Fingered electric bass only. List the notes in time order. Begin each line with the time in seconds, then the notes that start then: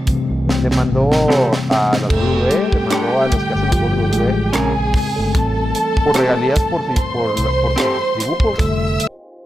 0.08 muted fingered electric bass stroke
0.30 C2
0.89 A1
2.11 F1
3.33 muted fingered electric bass stroke
3.56 G1
4.14 A1
4.55 A#1
4.77 A#1
5.18 G1
5.35 A1
7.38 C2
8.60 F1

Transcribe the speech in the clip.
Demandó a la WWE, demandó a los que hacen los juegos de la WWE por regalías por, su- por, por sus dibujos.